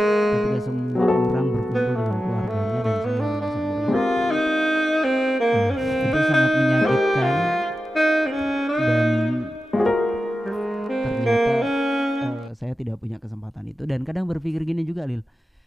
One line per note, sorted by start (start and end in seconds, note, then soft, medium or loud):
0.00 0.93 F#3 medium
0.00 0.59 G#3 loud
0.00 0.94 A#3 medium
0.00 0.95 F4 medium
0.00 0.96 G#4 medium
0.95 3.86 F#3 medium
0.95 3.87 B3 medium
0.99 3.88 F#4 medium
0.99 1.08 G#4 medium
1.08 3.92 A4 medium
1.74 1.97 B3 medium
1.95 2.13 A3 medium
2.11 2.49 F#3 medium
2.48 2.83 A3 loud
2.84 3.06 A3 medium
3.05 3.22 B3 medium
3.20 3.40 D4 medium
3.41 3.95 D4 medium
3.88 6.78 G#3 medium
3.88 6.80 C4 medium
3.92 4.32 F4 loud
3.92 6.81 G4 medium
3.92 6.82 A#4 medium
4.31 5.05 D#4 loud
5.03 5.39 C4 loud
5.40 5.72 A#3 loud
5.70 5.78 C#4 medium
5.77 6.14 C4 loud
6.13 6.33 D#4 loud
6.34 6.87 D#4 medium
6.81 9.71 G#3 medium
6.81 9.72 C5 medium
6.85 9.73 G4 medium
6.85 7.24 G4 loud
6.85 9.74 A#4 medium
7.22 7.69 F4 loud
7.95 8.27 D#4 loud
8.26 8.34 C4 medium
8.32 8.68 C#4 loud
8.69 9.37 D#4 loud
9.73 12.48 G#3 medium
9.73 12.48 F4 medium
9.78 12.48 F#4 medium
9.78 9.86 G#4 medium
9.86 12.48 A#4 medium
10.45 10.53 G3 medium
10.52 10.87 G#3 medium
10.89 11.22 C4 medium
11.26 11.64 A#3 loud
11.62 12.34 C#4 loud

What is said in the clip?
ketika semua orang berkumpul dengan keluarganya dan saya hanya bisa melihat kayak gitu Hmm. itu sangat menyakitkan dan ternyata eh, saya tidak punya kesempatan itu dan kadang berpikir gini juga Lil